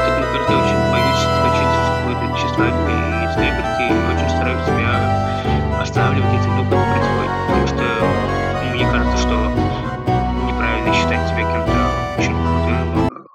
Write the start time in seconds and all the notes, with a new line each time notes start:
Already playing: B1 D#3 B3 A4 C5 E5
0.21 B4 D#5
0.47 E2 B2 D3 G3 B3 D4 E4 G4 B4 E5
0.97 C6
1.25 B5
1.51 A5
1.79 G5
2.04 G4 B5
2.08 B4
2.32 B4 D5
2.57 E2 B2 D3 G3 B3 D4 E4 G4 B4 E5
2.85 D5 F#5
3.11 E5 G5
3.35 B1 B2 D3 G3 B3 D4 E4 G4 F#5 A5
3.63 E5 G5
3.88 E2 B2 D3 G3 B3 D4 E4 G4 D5 F#5
4.16 E5 G5
4.43 C5 E5
4.66 G1 B2 D3 G3 B3 D4 G4 D5 G5
4.92 E5 G5
5.44 D2 B2 D3 G3 B3 D4 G4
5.71 B4 E5
5.95 G1 B2 D3 G3 B3 D4 G4 B4 D5
6.22 D4 G4
6.48 G4 B4
6.71 F#1 C#3 F#3 A#3 C#4 F#4 C#5
6.75 C#4 F#4 A#4
7.01 G#4 C5
7.26 F#4 A#4
7.48 C#2 C#3 F#3 A#3 C#4 F#4 G#4 C5
7.77 A#4 C#5
8.00 F#1 C#3 F#3 A#3 C#4 F#4 C5 D#5
8.27 C#5 F5
8.54 D#5 F#5
8.78 B1 B2 F#3 B3 D#4 F#4 B4 D#5
9.05 B4 D#5
9.55 F#1 B2 F#3 B3 D#4 F#4
9.83 F#4 C5
10.06 B1 B2 F#3 B3 D#4 F#4
10.10 G4 B4
10.36 F#4 B4
10.60 B4 D#5
10.85 E2 B2 E3 G3 B3 E4 G4 B4 E5
11.13 E5 G5
11.40 B4 E5
11.66 B1 B2 E3 G3 B3 E4 G4 D5 F#5
12.17 E2 B2 E3 G3 B3 E4 G4
12.44 B4 E5
12.70 E5 G5
12.95 A1 E3 A3 C4 E4 A4 E5 A5